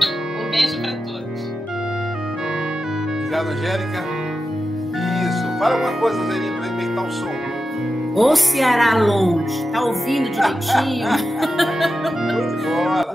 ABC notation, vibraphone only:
X:1
M:7/8
L:1/8
Q:1/4=129
K:G#dor
V:1 name="Vibraphone"
E2 D E2 =G G | E2 D E D D2 | E2 D E D D2 | E,2 D E D D2 |
E2 D E D D2 | E2 D E D D2 | E2 D E D D2 | E2 D E D D2 |]